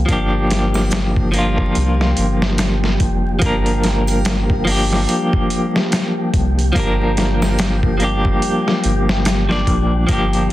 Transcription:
Already playing: G3 G4
0.06 F3 A#3, kick, closed hi-hat
0.10 D4 G4
0.51 snare, closed hi-hat
0.74 snare, triangle
0.91 snare, closed hi-hat, maracas
1.16 kick
1.32 F3 A#3, closed hi-hat
1.36 D4 F4
1.58 kick
1.75 C2, closed hi-hat
2.01 snare
2.17 G1, closed hi-hat
2.42 snare
2.58 snare, closed hi-hat, maracas
2.84 snare
3.00 kick, closed hi-hat
3.39 G1 F3 A#3, kick, closed hi-hat
3.44 D4 A#4
3.66 closed hi-hat
3.84 snare, closed hi-hat
4.07 closed hi-hat, triangle
4.25 snare, closed hi-hat, maracas
4.50 kick
4.65 F3 A#3, open hi-hat
4.69 D4 G4
4.93 snare
5.09 closed hi-hat
5.33 kick
5.50 closed hi-hat
5.76 snare
5.92 snare, closed hi-hat, maracas
6.34 C2, kick, closed hi-hat
6.59 closed hi-hat
6.72 F3 A#3, kick, closed hi-hat
6.77 D4 A#4
7.17 snare, closed hi-hat
7.42 snare, triangle
7.59 snare, closed hi-hat, maracas
7.83 kick
7.97 F3 A#3, closed hi-hat
8.02 D4 G4
8.25 kick
8.42 closed hi-hat
8.68 snare
8.84 G1, closed hi-hat
9.09 snare
9.25 snare, closed hi-hat, maracas
9.49 F3 A#3 D4 D5, snare
9.67 A#1, kick, closed hi-hat
10.07 G1 F3 A#3 F4, kick, closed hi-hat
10.11 D4 G4
10.33 closed hi-hat

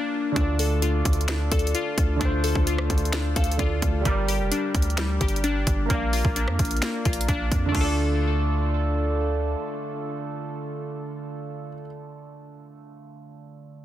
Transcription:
Already playing: A#3 D4 F4 A#4 D5 F5
0.32 D3 A3
0.36 D2 D4 F4, kick, closed hi-hat
0.41 D5
0.59 A4, open hi-hat
0.82 F4, closed hi-hat
1.05 D2, kick, closed hi-hat
1.13 closed hi-hat
1.21 closed hi-hat
1.28 D4, finger snap, snare, closed hi-hat
1.52 D2 A4, kick, closed hi-hat
1.59 closed hi-hat
1.67 closed hi-hat
1.75 F4, closed hi-hat
1.98 D2, kick, closed hi-hat
2.16 D3 A3
2.21 D2 D4 F4, kick, closed hi-hat
2.25 C5
2.44 A4, open hi-hat
2.55 D2, kick
2.67 F4, closed hi-hat
2.78 cross-stick
2.90 D2, kick, closed hi-hat
2.98 closed hi-hat
3.05 closed hi-hat
3.13 D4, finger snap, snare, closed hi-hat
3.36 D2 A4 F5, kick, closed hi-hat
3.44 closed hi-hat
3.52 closed hi-hat
3.57 D2 D3 A3 F4 D5, kick, closed hi-hat
3.62 A4
3.82 D2, kick, closed hi-hat
4.01 G3 G4
4.05 G1 G3 A#4, kick, closed hi-hat
4.09 D5
4.28 G4, open hi-hat
4.40 F1
4.51 D4, closed hi-hat
4.75 D2, kick, closed hi-hat
4.82 closed hi-hat
4.90 closed hi-hat
4.97 G3, finger snap, snare, closed hi-hat
5.21 G1 G4, kick, closed hi-hat
5.28 closed hi-hat
5.36 closed hi-hat
5.44 D4, closed hi-hat
5.67 G1, kick, closed hi-hat
5.86 A#3 A#4
5.90 A#1 A#3 D5, kick, closed hi-hat
5.94 F5
6.13 F4, open hi-hat
6.25 A#1, kick
6.36 D4, closed hi-hat
6.48 F2, cross-stick
6.59 A#1, kick, closed hi-hat
6.65 closed hi-hat
6.71 closed hi-hat
6.77 closed hi-hat
6.82 A#3, finger snap, snare, closed hi-hat
7.05 A#1 F4, kick, closed hi-hat
7.13 closed hi-hat
7.21 closed hi-hat
7.28 A#1 D4, kick, closed hi-hat
7.52 F2, kick, closed hi-hat
7.66 D3 D4
7.72 D2 A3 F4, kick, crash
7.78 F4 A4
7.83 D5

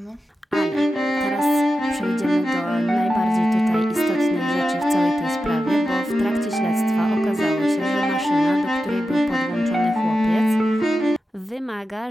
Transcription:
0.53 D#4 G4
0.75 D4
0.96 C4 D5
1.17 G5
1.39 D4 A5
1.81 C4
2.03 A#3 A#4
2.24 D4
2.46 C4
2.67 A#3 D5
2.89 F#5
3.10 A3 A5
3.74 A4
3.96 D#4 F4
4.17 D4
4.39 C4 C5
4.60 F5
4.82 D4 A5
5.24 C4
5.46 A#3 A4
5.67 D4 D#4
5.89 C4
6.10 A#3 G4
6.32 D#5
6.53 A3 G5
7.17 G4
7.39 D#4 G4
7.61 D4
7.82 C4 D5
8.03 G5
8.24 D4 A5
8.67 C4
8.88 A#3 A#4
9.10 D4
9.32 C4
9.53 A#3 D5
9.74 F#5
9.96 A3 A5
10.60 A4
10.82 D#4 F4
11.03 D4

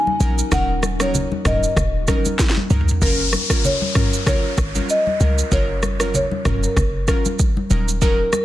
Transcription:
Already playing: C#3 F#3 A#3 D#4 F#4 G#5
0.07 high conga
0.20 A#1 F#3 C#4 D#4 A#4, high conga, shaker
0.38 shaker
0.51 D#1 F#3 C#4 D#4 A#4 F#5, kick, cross-stick, low conga, shaker
0.83 cross-stick, high conga, shaker
1.00 F#3 C#4 D#4 A#4 C#5, cross-stick, shaker
1.14 low conga, shaker
1.32 high conga
1.45 D#1 F#3 C#4 D#4 A#4 D#5, kick, cross-stick, mid tom, shaker
1.63 shaker
1.76 D#1, kick, cross-stick, low conga, shaker
2.08 F#3 C#4 D#4 A#4, kick, cross-stick, high conga, shaker
2.25 high conga, shaker
2.39 kick, snare, shaker
2.50 snare
2.57 high conga
2.70 C#2 F#3 C#4 D#4 A#4, mid tom, high conga, shaker
2.81 floor tom
2.88 floor tom, shaker
3.01 F#1 F#3 C#4 F4 A#4, kick, downlifter, shaker
3.33 cross-stick, high conga, shaker
3.50 F#3 C#4 F4 A#4, kick, cross-stick, shaker
3.64 C#5, low conga, shaker
3.82 high conga
3.95 F#3 C#4 F4 A#4, kick, cross-stick, mid tom, shaker
4.13 shaker
4.26 F#3 C#4 F4 A#4 C#5, kick, cross-stick, low conga, shaker
4.58 G#1, kick, cross-stick, shaker
4.75 F#3 C#4 F4 A#4, high conga, shaker
4.89 D#5, shaker
5.07 high conga
5.20 C#2 F#3 C#4 F4 A#4, high conga, shaker
5.38 shaker
5.52 F#1 F#3 C#4 F4 A#4 C#5, kick, shaker
5.83 cross-stick, high conga, shaker
6.00 F#3 C#4 F4 A#4, cross-stick, shaker
6.14 C#5, low conga, shaker
6.31 high conga
6.45 F1 F#3 C#4 F4 A#4, kick, cross-stick, mid tom, shaker
6.63 A#4, shaker
6.77 F#1, kick, cross-stick, low conga, shaker
7.08 F#3 C#4 F4 A#4, kick, cross-stick, shaker
7.25 high conga, shaker
7.39 kick, shaker
7.57 high conga
7.70 D#1 F#3 C#4 D#4 A#4, high conga, shaker
7.88 shaker
8.02 F#3 C#4 D#4 A#4, kick, shaker
8.33 A#4, cross-stick, high conga, shaker

